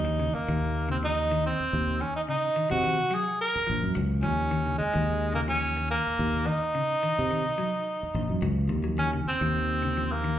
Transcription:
0.00 0.28 D#2 medium
0.00 0.36 D#4 medium
0.05 0.13 D#3 medium
0.20 0.35 C#3 medium
0.34 0.89 A#3 medium
0.34 muted fingered electric bass stroke soft
0.48 1.48 D#2 medium
0.48 0.64 D#3 medium
0.89 0.97 C#3 medium
0.89 0.97 C4 medium
1.03 1.19 F3 medium
1.03 1.42 D#4 loud
1.31 1.47 D#3 medium
1.46 2.02 C4 loud
1.60 muted fingered electric bass stroke soft
1.73 1.98 D#2 medium
2.01 2.17 D#3 medium
2.01 2.15 C#4 medium
2.16 2.22 D#4 medium
2.29 2.44 C#3 medium
2.29 2.68 D#4 loud
2.56 2.64 D#3 medium
2.70 2.96 C3 medium
2.70 2.77 F3 medium
2.70 3.16 F#4 loud
2.83 2.99 D#3 medium
3.11 3.27 F#3 medium
3.11 3.40 G#4 medium
3.41 3.93 A#4 loud
3.56 muted fingered electric bass stroke soft
3.67 3.82 A#1 medium
3.67 3.83 F3 medium
3.83 3.94 F#2 medium
3.95 4.21 C#2 loud
3.95 4.11 F#3 medium
4.23 4.74 D#2 medium
4.23 4.31 F3 medium
4.23 4.75 C#4 medium
4.51 4.59 D#3 medium
4.66 4.82 C#3 medium
4.78 5.30 G#3 medium
4.78 muted fingered electric bass stroke soft
4.94 5.95 D#2 medium
4.94 5.09 D#3 medium
5.34 5.42 C#3 medium
5.34 5.41 A#3 medium
5.48 5.64 F3 medium
5.48 5.87 C#4 loud
5.77 5.93 D#3 medium
5.91 6.48 A#3 medium
6.07 muted fingered electric bass stroke soft
6.19 6.44 D#2 medium
6.46 6.62 D#3 medium
6.46 8.42 D#4 loud
6.75 6.90 C#3 loud
7.03 7.11 D#3 medium
7.19 7.43 C3 medium
7.31 7.46 D#3 medium
7.58 7.74 F#3 medium
8.03 muted fingered electric bass stroke soft
8.14 8.28 A#1 medium
8.14 8.31 F3 medium
8.29 8.41 F#2 medium
8.42 8.67 C#2 loud
8.42 8.58 F#3 medium
8.69 9.19 D#2 medium
8.69 8.78 F3 medium
8.84 8.91 F#3 medium
8.98 9.06 D#3 medium
8.98 9.11 C#4 medium
9.13 9.29 C#3 medium
9.26 10.14 C4 medium
9.26 muted fingered electric bass stroke soft
9.41 10.38 D#2 medium
9.41 9.57 D#3 medium
9.82 9.90 C#3 medium
9.97 10.13 F3 medium
10.12 10.38 A#3 medium
10.24 10.38 D#3 medium

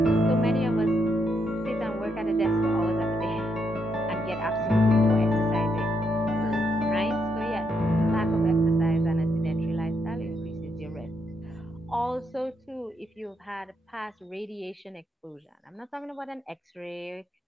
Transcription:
0.00 0.44 E4 medium
0.00 0.11 D5 medium
0.05 2.43 A1 medium
0.05 2.43 A2 medium
0.05 2.81 E5 medium
0.25 0.66 C#4 medium
0.45 2.03 E4 medium
0.67 1.05 C#4 medium
0.87 1.64 C#5 medium
1.06 1.45 C#4 medium
1.26 1.95 B4 medium
1.46 1.84 C#4 medium
1.65 2.00 D4 medium
1.65 2.62 C#5 medium
1.85 2.61 C#4 medium
2.05 4.73 E4 medium
2.44 4.68 A1 medium
2.44 4.69 A2 medium
2.44 3.00 A5 medium
2.62 3.00 C#4 medium
2.62 3.55 C#5 medium
2.82 3.74 E5 medium
3.01 3.37 C#4 medium
3.01 3.36 A5 medium
3.20 3.52 B5 medium
3.38 3.74 C#4 medium
3.38 3.92 A5 medium
3.56 4.12 C#5 medium
3.75 4.12 C#4 medium
3.75 4.30 E5 medium
3.94 4.27 D4 medium
3.94 4.50 A5 medium
4.13 4.74 C#4 medium
4.13 4.74 C#5 medium
4.32 4.74 E5 medium
4.51 4.70 A5 medium
4.69 7.68 A1 medium
4.69 7.74 A2 medium
4.69 5.30 A5 medium
4.90 5.31 D4 medium
4.90 6.01 D5 medium
5.10 6.26 F#5 medium
5.31 5.77 D4 medium
5.31 5.76 A5 medium
5.54 5.95 B5 medium
5.78 6.26 D4 medium
5.78 6.52 A5 medium
6.02 6.80 D5 medium
6.27 6.80 D4 medium
6.27 7.09 F#5 medium
6.53 7.40 A5 loud
6.81 7.75 D4 medium
6.81 7.75 D5 medium
7.10 7.74 F#5 medium
7.41 11.31 A5 medium
7.69 11.99 A1 medium
7.79 12.09 E2 medium
7.89 12.19 E3 medium
7.98 12.29 A3 medium
8.09 12.39 C#4 medium
8.18 12.48 E4 medium

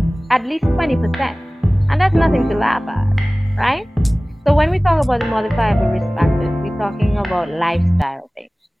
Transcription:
0.00 0.57 E3 medium
0.00 0.58 B3 medium
0.00 0.59 D4 medium
0.00 0.61 G4 medium
0.61 2.10 E3 medium
0.61 2.15 B3 medium
0.61 2.16 D4 soft
0.61 2.16 G4 medium
0.61 muted fingered electric bass stroke soft
0.61 kick medium
0.92 1.10 E2 medium
1.14 finger snap loud
1.63 2.15 G1 medium
1.63 kick medium
2.12 2.59 A1 medium
2.12 6.16 E3 medium
2.12 6.17 A3 medium
2.12 kick medium
2.17 6.19 C4 medium
2.17 6.20 G4 medium
2.96 3.58 G1 medium
3.18 finger snap loud
3.68 muted fingered electric bass stroke soft
3.97 4.15 A1 medium
3.97 kick medium
4.48 4.67 E1 medium
4.48 kick medium
4.69 4.95 G1 medium
4.99 5.17 B1 medium
5.20 5.49 C5 medium
5.20 5.68 A5 medium
5.20 finger snap loud
5.20 muted fingered electric bass stroke soft
5.50 5.68 A1 medium
5.50 5.70 D5 medium
5.50 finger snap medium
5.70 6.14 A2 loud
5.70 5.99 E5 medium
5.70 6.19 F5 medium
5.70 kick medium
6.01 6.49 C5 medium
6.19 6.66 D2 loud
6.19 8.02 D3 medium
6.19 8.02 A3 medium
6.19 kick medium
6.24 8.02 C4 medium
6.24 8.02 F4 medium
7.02 kick medium
7.25 finger snap loud
7.75 8.00 F2 medium

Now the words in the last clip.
at least 20% and that's nothing Mm. to laugh at right? So when we talk about the modifiable risk factors we're talking about lifestyle things